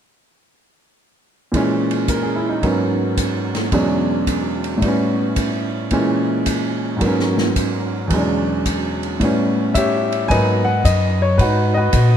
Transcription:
1.52 grand piano A#2 E3 G#3, kick, ride
1.57 grand piano C#4
1.91 ride
2.08 grand piano A#4, kick, hi-hat pedal, ride
2.23 grand piano G#4
2.36 grand piano E4
2.49 grand piano D#4
2.62 grand piano G#2 F#3 A#3 B3, kick, ride
2.66 grand piano C#4
3.17 kick, hi-hat pedal, ride
3.55 snare, ride
3.72 grand piano E2 B2 F#3 G#3 C#4 D4, kick, ride
4.27 kick, hi-hat pedal, ride
4.64 ride
4.78 grand piano A2 G3
4.82 grand piano B3, kick, ride
4.88 grand piano C#4
5.36 kick, hi-hat pedal, ride
5.91 grand piano A#2 E3 G#3 C#4, kick, ride
6.46 kick, hi-hat pedal, ride
6.96 grand piano G#2 F#3
7.01 grand piano A#3 B3, kick, ride
7.07 grand piano C#4
7.20 snare
7.38 snare
7.56 kick, hi-hat pedal, ride
8.07 grand piano E2 B2, kick, ride
8.12 grand piano F#3 G#3
8.16 grand piano C#4 D4
8.66 kick, hi-hat pedal, ride
9.03 ride
9.20 grand piano A2 G3 B3, kick, ride
9.25 grand piano C#4
9.74 grand piano G4 C#5 E5, kick, hi-hat pedal, ride
10.12 ride
10.28 upright bass G#2, grand piano F#3 A#3 B3 D#4 B4 D#5 G#5, kick, ride
10.64 grand piano F#5
10.84 upright bass F#2, grand piano D#5, kick, hi-hat pedal, ride
11.22 grand piano C#5
11.38 upright bass G#2, grand piano D#4 F#4 B4, kick, ride
11.74 grand piano F#4 B4 D#5
11.93 upright bass A#2, kick, hi-hat pedal, ride

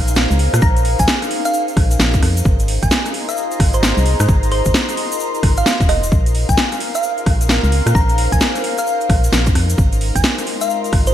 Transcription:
Already playing: fm bass A#1, ambient pad C#4 D#4 G#4 A#4 C5 D#5 F5 A#5
0.08 closed hi-hat, shaker
0.16 snare, shaker
0.31 fm bass C#2, shaker
0.39 open hi-hat
0.54 fm bass A#2, cross-stick, closed hi-hat, shaker
0.62 fm bass A#1, synth pluck A#5, kick, shaker
0.77 closed hi-hat, shaker
0.85 open hi-hat
0.99 fm bass A#1, synth pluck G#5, kick, closed hi-hat, shaker
1.08 snare, shaker
1.22 cross-stick, closed hi-hat, shaker
1.31 open hi-hat
1.45 synth pluck F5, closed hi-hat, shaker
1.54 shaker
1.68 closed hi-hat, shaker
1.77 fm bass A#1, kick, cross-stick, open hi-hat
1.91 closed hi-hat, shaker
1.99 fm bass A#1, snare, shaker
2.14 kick, closed hi-hat, shaker
2.22 fm bass F2, cross-stick, open hi-hat
2.37 closed hi-hat, shaker
2.45 fm bass G#1, ambient pad F4 G#4 A#4 C5, kick, shaker
2.57 ambient pad A#5, closed hi-hat, shaker
2.64 ambient pad D#5
2.68 open hi-hat
2.83 fm bass G#1, synth pluck G#5, kick, closed hi-hat, shaker
2.91 snare, shaker
2.96 ambient pad C6
3.06 cross-stick, closed hi-hat, shaker
3.14 open hi-hat
3.29 synth pluck F5, closed hi-hat, shaker
3.37 shaker
3.51 closed hi-hat, shaker
3.60 fm bass G#1, kick, cross-stick, open hi-hat
3.73 synth pluck C5, closed hi-hat, shaker
3.83 synth pluck C5, snare, shaker
3.97 fm bass C2, shaker
4.06 open hi-hat
4.20 fm bass G#2, cross-stick, closed hi-hat, shaker
4.28 fm bass G#1, kick, shaker
4.43 closed hi-hat, shaker
4.52 synth pluck C5, open hi-hat
4.65 fm bass G#1, kick, closed hi-hat, shaker
4.74 snare, shaker
4.89 cross-stick, closed hi-hat, shaker
4.97 open hi-hat
5.12 closed hi-hat, shaker
5.20 shaker
5.34 closed hi-hat, shaker
5.43 fm bass G#1, kick, cross-stick, open hi-hat
5.57 synth pluck F5, closed hi-hat, shaker
5.66 snare, shaker
5.80 fm bass D#1, kick, closed hi-hat, shaker
5.89 fm bass F1, synth pluck D#5, cross-stick, open hi-hat
6.03 fm bass D#1, closed hi-hat, shaker
6.12 fm bass A#1, ambient pad C#4 D#4 G#4 A#4 C5, kick, shaker
6.18 ambient pad F5
6.26 closed hi-hat, shaker
6.35 open hi-hat
6.49 fm bass A#1, synth pluck G#5, kick, closed hi-hat, shaker
6.57 snare, shaker
6.72 cross-stick, closed hi-hat, shaker
6.80 open hi-hat
6.95 synth pluck F5, closed hi-hat, shaker
7.03 shaker
7.18 closed hi-hat, shaker
7.26 fm bass A#1, kick, cross-stick, open hi-hat
7.41 closed hi-hat, shaker
7.49 snare, shaker
7.64 fm bass C#2, shaker
7.72 open hi-hat
7.86 fm bass A#2, cross-stick, closed hi-hat, shaker
7.95 fm bass A#1, ambient pad A#4, synth pluck A#5, kick, shaker
8.09 closed hi-hat, shaker
8.18 open hi-hat
8.32 fm bass A#1, synth pluck G#5, kick, closed hi-hat, shaker
8.41 snare, shaker
8.56 cross-stick, closed hi-hat, shaker
8.64 open hi-hat
8.78 synth pluck F5, closed hi-hat, shaker
8.87 shaker
9.01 closed hi-hat, shaker
9.09 fm bass A#1, kick, cross-stick, open hi-hat
9.24 closed hi-hat, shaker
9.32 fm bass A#1, snare, shaker
9.46 kick, closed hi-hat, shaker
9.55 fm bass F2, cross-stick, open hi-hat
9.70 closed hi-hat, shaker
9.78 fm bass G#1, ambient pad G#3 C4 F4, kick, shaker
9.93 ambient pad C6, closed hi-hat, shaker
10.01 open hi-hat
10.05 ambient pad D#5
10.16 fm bass G#1, synth pluck G#5, ambient pad A#5, kick, closed hi-hat, shaker
10.24 snare, shaker
10.38 cross-stick, closed hi-hat, shaker
10.47 open hi-hat
10.61 synth pluck F5, closed hi-hat, shaker
10.70 shaker
10.84 closed hi-hat, shaker
10.93 fm bass G#1, kick, cross-stick, open hi-hat
11.07 synth pluck C5, closed hi-hat, shaker

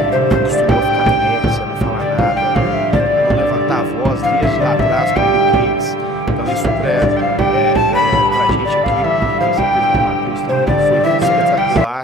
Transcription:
Already playing: hurdy-gurdy G2 D3, lute D3, recorder D5
0.12 lute C3, recorder C5
0.31 recorder C5, frame drum
0.49 lute D3, recorder D5, frame drum
0.64 lute A3
0.68 lute G3, recorder G5, frame drum
1.06 frame drum
1.44 frame drum
1.81 hurdy-gurdy G2 D3, frame drum
1.99 lute D3, recorder D5
2.17 lute F3, recorder F5, frame drum
2.35 lute G3, recorder G5, frame drum
2.55 lute F3, recorder F5, frame drum
2.74 recorder E5
2.93 lute D3, recorder D5, frame drum
3.00 recorder C5
3.06 recorder D5
3.30 frame drum
3.49 frame drum
3.69 lute E3
4.05 frame drum
4.22 lute F3, recorder F5
4.42 lute E3, recorder E5, frame drum
4.60 lute D3, recorder D5, frame drum
4.78 lute E3, recorder E5, frame drum
4.97 lute F3, recorder F5
5.16 lute G3, recorder G5, frame drum
5.36 frame drum
5.53 lute G3, frame drum
5.72 frame drum
6.27 hurdy-gurdy G2 D3, frame drum
6.46 lute F3, recorder F5
6.65 lute E3, recorder E5, frame drum
6.76 lute E3
6.83 lute D3, recorder D5, frame drum
7.02 frame drum
7.16 lute F3, recorder G5
7.21 recorder F5
7.39 lute G3, recorder G5, frame drum
7.75 lute A3, recorder A5, frame drum
7.93 lute B3, recorder B5, frame drum
8.13 frame drum
8.30 recorder B5
8.49 frame drum
8.65 lute D3, recorder D5
8.84 recorder F5, frame drum
8.96 recorder F5
9.03 lute E3, recorder E5, frame drum
9.22 frame drum
9.38 lute F3, recorder F5
9.57 lute G3, recorder G5, frame drum
9.94 frame drum
10.13 frame drum
10.49 lute C3, recorder C5
10.67 hurdy-gurdy G2 D3, lute D3, recorder D5, frame drum
11.03 lute E3, recorder E5
11.21 lute F3, recorder F5, frame drum
11.40 lute F3, frame drum
11.57 lute G3, recorder G5, frame drum
11.75 lute E3, recorder E5, frame drum

